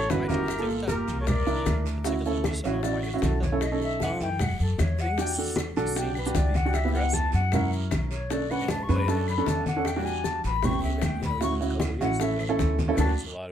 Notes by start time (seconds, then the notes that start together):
Already playing: A4 C#5
0.09 G1 C#4 E4 F#4 B4, high bongo, low bongo, high conga, short guiro, maracas
0.28 C#4 E4 F#4 G4 A#4, high conga, short guiro, maracas
0.48 high bongo, high conga, long guiro, claves, maracas
0.59 A#3 F4 A4
0.68 high bongo, high conga, maracas
0.88 A#3 F4 G4 A#4, high bongo, high conga, short guiro, maracas
1.08 C2, high bongo, high conga, short guiro, maracas
1.20 A4 C#5
1.26 A#4 D5, high bongo, high conga, low conga, long guiro, claves, maracas
1.47 C2 D4 E4 A#4, high conga, maracas
1.66 D2, high bongo, low bongo, high conga, short guiro, claves, maracas
1.86 high bongo, short guiro, maracas
2.04 C#4 E4 F#4, high bongo, high conga, long guiro, maracas
2.25 C#4 E4 A4, high conga, maracas
2.44 high bongo, high conga, short guiro, claves, maracas
2.63 A1 C#4 E4 F#4 C#5, high conga, short guiro, maracas
2.83 C#4 E4 F#4 D5, high bongo, high conga, long guiro, maracas
3.03 F#4, high conga, claves, maracas
3.14 C#4 E4 F#4
3.22 B1 A4, high bongo, low bongo, high conga, short guiro, maracas
3.42 C#5, high conga, short guiro, maracas
3.52 C#4 E4 A4
3.61 D#5, high bongo, high conga, long guiro, claves, maracas
3.72 C#4 D#4 A4
3.80 E5, high bongo, high conga, maracas
4.00 F#5, high bongo, high conga, short guiro, maracas
4.20 F#2 G5, high bongo, high conga, short guiro, maracas
4.39 F#5, high bongo, high conga, low conga, long guiro, claves, maracas
4.60 F#2 A4, high conga, maracas
4.78 E2 C#5, high bongo, low bongo, high conga, short guiro, claves, maracas
4.98 F#5, high bongo, short guiro, maracas
5.17 D4 F#4 G4 G5, high bongo, high conga, long guiro, maracas
5.37 D4 F#4 A4, high conga, maracas
5.56 high bongo, high conga, short guiro, claves, maracas
5.76 B1 D4 F#4 A4, high conga, short guiro, maracas
5.95 D4 F#4 G4 G5, high bongo, high conga, long guiro, maracas
6.15 B4, high conga, claves, maracas
6.26 D4 F#4 G4
6.34 C#2 D5, high bongo, low bongo, high conga, short guiro, maracas
6.54 F#5, high conga, short guiro, maracas
6.65 D4 F#4 G4
6.73 E5, high bongo, high conga, long guiro, claves, maracas
6.84 B3 E4 G4
6.93 F#5, high bongo, high conga, maracas
7.13 A5, high bongo, high conga, short guiro, maracas
7.32 F#2 F#5, high bongo, high conga, short guiro, maracas
7.52 C#4 E4 A#4, high bongo, high conga, low conga, long guiro, claves, maracas
7.72 high conga, maracas
7.91 B1, high bongo, low bongo, high conga, short guiro, claves, maracas
8.11 C#5, high bongo, short guiro, maracas
8.30 C#4 D4 A4 D5, high bongo, high conga, long guiro, maracas
8.50 C#4 D4 B4 F#5, high conga, maracas
8.68 A5, high bongo, high conga, short guiro, claves, maracas
8.82 C#6
8.88 F#2 C#4 D4 B4, high conga, short guiro, maracas
8.96 B5
9.07 C#4 D4 A4 A5, high bongo, high conga, long guiro, maracas
9.28 B5, high conga, claves, maracas
9.37 C#4 D4 A4
9.46 E2 A5, high bongo, low bongo, high conga, short guiro, maracas
9.66 F#5, high conga, short guiro, maracas
9.76 C#4 D4 A4
9.85 G5, high bongo, high conga, long guiro, claves, maracas
9.96 G3 D4 F#4
10.04 G#5, high bongo, high conga, maracas
10.24 A5, high bongo, high conga, short guiro, maracas
10.44 A1 B5, high bongo, high conga, short guiro, maracas
10.63 B3 C#4 G4 C#6, high bongo, high conga, low conga, long guiro, claves, maracas
10.83 C#2 E5, high conga, maracas
11.02 D2 G5, high bongo, low bongo, high conga, short guiro, claves, maracas
11.22 B5, high bongo, high conga, short guiro, maracas
11.41 C#4 E4 F#4 C#6, high bongo, high conga, long guiro, maracas
11.60 C#4 E4 F#4, high conga, maracas
11.80 high bongo, high conga, short guiro, claves, maracas
12.00 A1 C#4 E4 F#4 F#5, high conga, short guiro, maracas
12.19 C#4 E4 A4 E5, high bongo, high conga, long guiro, maracas
12.39 high conga, claves, maracas
12.49 C#4 E4 A4
12.59 D2, high bongo, low bongo, high conga, short guiro, maracas
12.79 high conga, short guiro, maracas
12.88 C#4 E4 A4
12.97 D2 C#4 D4 F#4 A5, low bongo, high conga, long guiro, claves, maracas